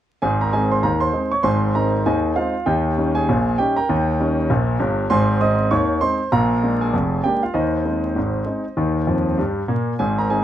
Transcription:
0.22 G#1 G#2 G#4 G#5
0.41 A#4 A#5
0.53 G#3 C4 D#4 G#4 G#5
0.71 C5 C6
0.83 D#2 D#3 A#4 A#5
1.00 C5 C6
1.13 G#3 C4 D#4
1.32 C#5 C#6
1.43 G#1 G#2 C5 G#5 C6
1.75 G#3 C4 D#4 A#4 A#5
2.06 D#2 D#3 G#4 D#5 G#5
2.36 G#3 C4 D#4 F4 F5
2.66 D#2 D#3 G4 D#5 G5
2.97 G3 C#4 D#4
3.15 G#4 G#5
3.29 A#1 A#2
3.58 G3 C#4 D#4 G4 G5
3.76 A#4 G5 A#5
3.89 D#2 D#3
4.20 G3 C#4 D#4
4.50 A#1 A#2
4.80 G1 G2
5.10 G#1 G#2 C5 G#5 C6
5.41 G#3 C4 D#4 D#5 D#6
5.71 D#2 D#3 C#5 C#6
6.01 G#3 C4 D#4 C5 C6
6.32 A#1 A#2 A#4 F5 A#5
6.63 G#3 A#3 D4
6.81 G#4 G#5
6.93 F1 F2
7.24 G#3 A#3 D4 G4 G5
7.43 F4 F5
7.54 D#2 D#3 D#4 C5 D#5
7.85 G#3 C4 D#4
8.16 G#1 G#2
8.46 G#3 C4 D#4
8.77 D#2 D#3
9.07 F2 F3
9.38 G2 G3
9.68 A#2 A#3
9.99 G#1 G#2 G#4 G#5
10.18 A#4 A#5
10.30 G#3 C4 D#4 G#4 G#5

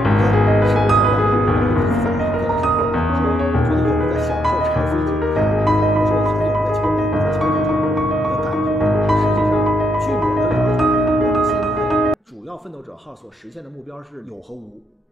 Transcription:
0.05 G#1
0.20 B3
0.33 G#4
0.47 D#5
0.62 B4
0.76 G#5
0.89 D#6
1.04 B4
1.18 G#4
1.32 B3
1.47 D#2
1.61 B3
1.76 F#1
1.90 A#3
2.06 A#4
2.19 D#5
2.34 A#4
2.49 A#5
2.63 D#6
2.79 A#4
2.94 E2
3.09 C#4
3.24 G#4
3.39 C#5
3.53 D#1 D#2
3.70 D#4
3.85 G#4
4.00 B4
4.16 D#5
4.30 G#5
4.45 B5
4.60 D#5
4.75 D#2
4.91 D#4
5.06 G4
5.22 A#4
5.36 G#1 D#5
5.51 G#4
5.67 D#4 B5
5.82 D#5
5.96 D#4 B5
6.11 G#4
6.26 B5
6.40 D#5
6.55 B5
6.69 G#4
6.83 D#4 B5
6.98 D#5
7.13 G1 D#5
7.27 A#4
7.41 D#4 C#6
7.55 D#5
7.69 D#4 C#6
7.83 A#4
7.97 C#6
8.11 D#5
8.25 C#6
8.38 A#4
8.53 D#4 C#6
8.67 D#5
8.81 G#1 D#5
8.94 G#4
9.09 D#4 B5
9.23 D#5
9.37 D#4 B5
9.52 G#4
9.66 B5
9.80 D#5
9.94 B5
10.09 G#4
10.22 D#4 B5
10.37 D#5
10.51 B1 D#5
10.66 G#4
10.79 D#4 D#6
10.94 D#5
11.07 D#4 D#6
11.21 G#4
11.35 D#6
11.49 D#5
11.63 D#6
11.77 G#4
11.90 D#4 D#6
12.05 D#5

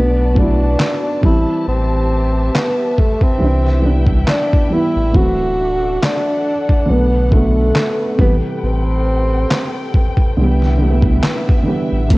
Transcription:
Already playing: B1 F#3 A3 B3 D4 F#4 B4 D5 A5
0.35 F#3 A3 D4, kick
0.39 B3 E4
0.80 snare, clap
1.21 A1 E3 G3 G4 B4 E5, kick
1.25 C4 E4 B4
1.68 A1 C4
2.55 B3, snare, clap
2.98 A3, kick
3.21 C4, kick
3.38 C2 E3 G3 E4 B4 G5
3.44 D4
3.67 snare
3.80 E3 G3
3.84 B3 D4
4.06 kick
4.27 D4, snare, clap
4.53 kick
4.68 E3 G3
4.72 B3 E4
4.96 A1
5.11 D1 E3 F#3 A3 D4 A4 F#5, kick
5.16 C4 F#4
6.03 D4, snare, clap
6.69 kick
6.86 B1 D3 F#3 B4
6.90 A3 B3
7.31 D3 F#3 A3, kick
7.35 A3 B3
7.75 snare, clap
8.17 A1 C3 E3 B3 G5, kick
8.21 G3 B4
8.63 A1 C4
9.51 snare, clap
9.94 kick
10.17 kick
10.36 C2 D3 E3 E4 B4 E5
10.41 G3 B3
10.62 snare
10.78 D3 E3
10.82 G3 A3
10.91 B3
11.02 kick
11.23 snare, clap
11.49 kick
11.63 D3 E3
11.68 G3 B3
11.92 A1
12.09 D1 E3 F#3 D4 A4 F#5, kick, closed hi-hat
12.13 A3

